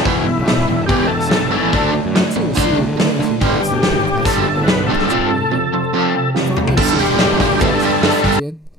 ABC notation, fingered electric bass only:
X:1
M:4/4
L:1/16
Q:1/4=143
K:G
V:1 name="Fingered electric bass" clef=bass
E,,,2 z B,,,3 E,,,2 z E,,,3 G,,,3 A,,, | D,,3 F,,2 z A,,,2 z C,,2 D,2 z D, z | G,,,2 z D,,3 G,,,2 z G,,,3 B,,,3 F,,, | z16 |
G,,, z E,,, z E,,,3 D,,2 z3 G,,, z G,,,2 |]